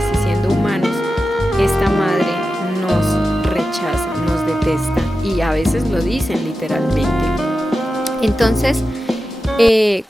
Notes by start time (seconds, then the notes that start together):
Already playing: G#4
0.01 closed hi-hat
0.14 G#1, kick, closed hi-hat
0.35 closed hi-hat
0.49 D#3 F3 A#3 C4, closed hi-hat
0.68 closed hi-hat
0.83 A#4, snare
1.04 closed hi-hat
1.17 kick, closed hi-hat
1.38 G1, closed hi-hat
1.52 F1 G4, closed hi-hat
1.73 closed hi-hat
1.86 D#3 F3 A#3 D4, kick, closed hi-hat
1.94 D#4
2.08 closed hi-hat
2.20 F4, snare
2.43 closed hi-hat
2.54 closed hi-hat
2.75 closed hi-hat
2.88 G#1 D#3 F3 A#3 D#4, closed hi-hat
3.10 closed hi-hat
3.24 closed hi-hat
3.43 kick, closed hi-hat
3.55 E4 F4, snare
3.79 closed hi-hat
3.93 kick, closed hi-hat
4.12 A#1 D#4, closed hi-hat
4.28 kick, closed hi-hat
4.48 closed hi-hat
4.62 C2, kick, closed hi-hat
4.83 closed hi-hat
4.96 F#1, snare
5.19 closed hi-hat
5.29 G1, closed hi-hat
5.51 closed hi-hat
5.65 G#1 D#3 F3 A#3 C4, kick, closed hi-hat
5.85 closed hi-hat
6.00 closed hi-hat
6.19 kick, closed hi-hat
6.34 snare
6.54 closed hi-hat
6.69 D#3 F#3 A3 C4, closed hi-hat
6.89 G1, closed hi-hat
7.02 F1 D#3 F#3 A3 C4 F4, closed hi-hat
7.23 closed hi-hat
7.37 D#4, closed hi-hat
7.58 closed hi-hat
7.72 C4, snare
7.94 closed hi-hat
8.05 closed hi-hat
8.27 kick, closed hi-hat
8.40 A#1 C#3 F3 G#3 C4, kick, closed hi-hat
8.61 closed hi-hat
8.76 closed hi-hat
8.95 closed hi-hat
9.09 snare
9.30 closed hi-hat
9.44 C#4, kick, snare, closed hi-hat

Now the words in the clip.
si siendo humanos esta madre nos rechaza, nos detesta y a veces lo dicen literalmente. Entonces, eh,